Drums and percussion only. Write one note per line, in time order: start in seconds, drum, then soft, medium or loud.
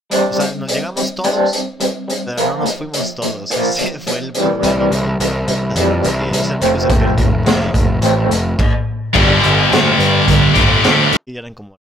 0.11 closed hi-hat medium
0.40 closed hi-hat soft
0.68 closed hi-hat medium
0.97 closed hi-hat medium
1.24 closed hi-hat medium
1.53 closed hi-hat soft
1.80 closed hi-hat medium
2.10 closed hi-hat soft
2.37 closed hi-hat medium
2.66 closed hi-hat soft
2.94 closed hi-hat medium
3.22 closed hi-hat soft
3.51 closed hi-hat medium
3.79 closed hi-hat soft
4.07 closed hi-hat medium
4.35 closed hi-hat soft
4.63 closed hi-hat medium
4.92 closed hi-hat soft
5.20 closed hi-hat medium
5.48 closed hi-hat medium
5.76 closed hi-hat medium
6.04 closed hi-hat medium
6.33 closed hi-hat medium
6.62 closed hi-hat medium
6.90 kick medium
6.90 closed hi-hat medium
7.18 kick medium
7.18 closed hi-hat soft
7.46 snare medium
7.46 closed hi-hat medium
7.74 kick medium
7.74 closed hi-hat medium
8.02 closed hi-hat medium
8.31 closed hi-hat soft
8.59 kick medium
8.59 crash medium
9.15 kick medium
9.15 crash medium
9.43 closed hi-hat medium
9.72 snare medium
9.72 closed hi-hat medium
10.00 closed hi-hat medium
10.28 kick medium
10.28 closed hi-hat medium
10.55 kick medium
10.55 closed hi-hat medium
10.84 snare medium
10.84 closed hi-hat medium
11.13 closed hi-hat medium